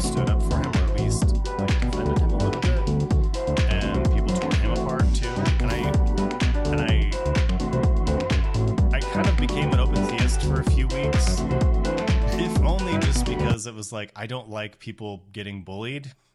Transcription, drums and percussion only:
0.04 open hi-hat medium
0.17 closed hi-hat soft
0.27 kick loud
0.27 closed hi-hat medium
0.40 closed hi-hat soft
0.51 open hi-hat medium
0.64 finger snap medium
0.64 closed hi-hat soft
0.74 kick loud
0.74 clap loud
0.74 closed hi-hat medium
0.88 closed hi-hat soft
0.98 open hi-hat medium
1.11 closed hi-hat soft
1.22 kick loud
1.22 closed hi-hat medium
1.35 closed hi-hat soft
1.45 open hi-hat loud
1.59 closed hi-hat soft
1.69 kick loud
1.69 clap loud
1.69 closed hi-hat medium
1.82 finger snap medium
1.82 closed hi-hat soft
1.93 finger snap medium
1.93 open hi-hat medium
2.06 closed hi-hat soft
2.16 kick loud
2.16 closed hi-hat medium
2.29 closed hi-hat soft
2.40 open hi-hat loud
2.53 finger snap medium
2.53 closed hi-hat soft
2.63 kick loud
2.63 clap loud
2.63 closed hi-hat medium
2.77 closed hi-hat soft
2.87 open hi-hat medium
3.00 closed hi-hat soft
3.11 kick loud
3.11 closed hi-hat medium
3.24 closed hi-hat soft
3.34 open hi-hat loud
3.47 closed hi-hat soft
3.58 kick loud
3.58 clap loud
3.58 closed hi-hat medium
3.71 finger snap medium
3.71 closed hi-hat soft
3.81 open hi-hat medium
3.94 closed hi-hat soft
4.05 kick loud
4.05 closed hi-hat loud
4.18 closed hi-hat soft
4.29 open hi-hat loud
4.42 finger snap medium
4.42 clap soft
4.42 closed hi-hat soft
4.52 kick loud
4.52 clap loud
4.52 closed hi-hat loud
4.65 closed hi-hat soft
4.76 open hi-hat medium
4.89 closed hi-hat soft
4.99 kick loud
4.99 closed hi-hat medium
4.99 crash medium
5.13 closed hi-hat soft
5.23 open hi-hat loud
5.36 closed hi-hat soft
5.47 kick loud
5.47 clap loud
5.47 closed hi-hat medium
5.60 finger snap medium
5.60 closed hi-hat soft
5.70 finger snap medium
5.70 open hi-hat medium
5.84 closed hi-hat soft
5.94 kick loud
5.94 closed hi-hat medium
6.07 closed hi-hat soft
6.18 open hi-hat loud
6.31 finger snap medium
6.31 closed hi-hat soft
6.41 kick loud
6.41 clap loud
6.41 closed hi-hat medium
6.54 closed hi-hat soft
6.65 open hi-hat medium
6.78 closed hi-hat soft
6.89 kick loud
6.89 closed hi-hat medium
7.02 closed hi-hat soft
7.12 open hi-hat loud
7.26 closed hi-hat soft
7.36 kick loud
7.36 clap loud
7.36 closed hi-hat medium
7.49 finger snap medium
7.49 closed hi-hat soft
7.60 open hi-hat medium
7.73 closed hi-hat soft
7.83 kick loud
7.83 closed hi-hat medium
7.97 closed hi-hat soft
8.07 open hi-hat loud
8.20 finger snap medium
8.20 closed hi-hat soft
8.31 kick loud
8.31 clap loud
8.31 closed hi-hat loud
8.44 closed hi-hat soft
8.54 open hi-hat medium
8.67 closed hi-hat soft
8.78 kick loud
8.78 closed hi-hat medium
8.91 closed hi-hat soft
9.01 open hi-hat loud
9.15 closed hi-hat soft
9.25 kick loud
9.25 clap loud
9.25 closed hi-hat medium
9.38 finger snap medium
9.38 closed hi-hat soft
9.49 finger snap medium
9.49 open hi-hat medium
9.62 closed hi-hat soft
9.72 kick loud
9.72 closed hi-hat medium
9.86 closed hi-hat soft
9.96 open hi-hat loud
10.09 finger snap medium
10.09 closed hi-hat soft
10.19 kick loud
10.19 clap loud
10.19 closed hi-hat medium
10.33 closed hi-hat soft
10.43 open hi-hat loud
10.56 closed hi-hat soft
10.67 kick loud
10.67 closed hi-hat medium
10.80 closed hi-hat soft
10.90 open hi-hat loud
11.04 closed hi-hat soft
11.14 kick loud
11.14 clap loud
11.14 closed hi-hat medium
11.27 finger snap medium
11.27 closed hi-hat soft
11.37 open hi-hat medium
11.51 closed hi-hat soft
11.61 kick loud
11.61 closed hi-hat medium
11.74 closed hi-hat soft
11.85 open hi-hat loud
11.98 finger snap medium
11.98 clap soft
11.98 closed hi-hat soft
12.09 kick loud
12.09 clap loud
12.09 closed hi-hat medium
12.22 closed hi-hat soft
12.32 open hi-hat loud
12.45 closed hi-hat soft
12.55 kick loud
12.55 closed hi-hat medium
12.69 closed hi-hat soft
12.79 open hi-hat loud
12.92 closed hi-hat soft
13.03 kick loud
13.03 clap loud
13.03 closed hi-hat medium
13.16 finger snap medium
13.16 closed hi-hat soft
13.26 finger snap medium
13.26 open hi-hat medium
13.39 closed hi-hat soft
13.50 kick loud
13.50 closed hi-hat medium

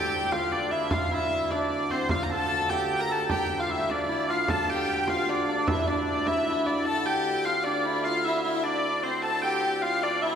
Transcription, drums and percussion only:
0.12 frame drum soft
0.32 frame drum medium
0.51 frame drum soft
0.91 frame drum medium
1.50 frame drum medium
1.90 frame drum soft
2.09 frame drum medium
2.29 frame drum soft
2.50 frame drum soft
2.70 frame drum medium
2.90 frame drum soft
3.30 frame drum medium
3.50 frame drum soft
3.69 frame drum soft
3.90 frame drum medium
4.09 frame drum soft
4.48 frame drum medium
4.69 frame drum soft
4.88 frame drum soft
5.08 frame drum medium
5.28 frame drum soft
5.68 frame drum loud
6.27 frame drum medium
6.66 frame drum soft

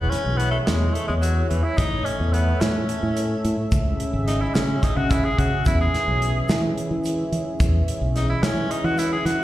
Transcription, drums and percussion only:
0.12 snare soft
0.12 closed hi-hat medium
0.40 closed hi-hat medium
0.67 snare loud
0.67 closed hi-hat medium
0.67 shaker soft
0.95 closed hi-hat medium
0.95 shaker soft
1.23 closed hi-hat medium
1.23 shaker soft
1.51 closed hi-hat soft
1.78 kick medium
1.78 closed hi-hat medium
1.78 shaker soft
2.06 closed hi-hat medium
2.34 closed hi-hat medium
2.61 snare loud
2.61 closed hi-hat medium
2.61 shaker soft
2.89 closed hi-hat medium
2.89 shaker soft
3.17 closed hi-hat medium
3.17 shaker soft
3.45 closed hi-hat medium
3.72 kick loud
3.72 closed hi-hat medium
3.72 shaker soft
4.00 closed hi-hat medium
4.28 snare soft
4.28 closed hi-hat medium
4.55 snare loud
4.55 closed hi-hat medium
4.55 shaker soft
4.82 kick medium
4.82 snare soft
4.82 closed hi-hat medium
4.82 shaker soft
5.10 kick loud
5.10 closed hi-hat medium
5.10 shaker soft
5.38 kick medium
5.38 closed hi-hat medium
5.65 kick loud
5.65 closed hi-hat medium
5.65 shaker medium
5.94 snare soft
5.94 closed hi-hat medium
6.22 closed hi-hat medium
6.49 snare loud
6.49 closed hi-hat medium
6.49 shaker soft
6.78 closed hi-hat medium
7.04 closed hi-hat medium
7.04 shaker soft
7.33 closed hi-hat medium
7.60 kick loud
7.60 closed hi-hat medium
7.60 shaker soft
7.88 closed hi-hat medium
8.16 snare soft
8.16 closed hi-hat medium
8.43 snare loud
8.43 closed hi-hat medium
8.43 shaker soft
8.71 closed hi-hat medium
8.98 snare soft
8.98 closed hi-hat medium
8.98 shaker soft
9.26 snare soft
9.26 closed hi-hat medium

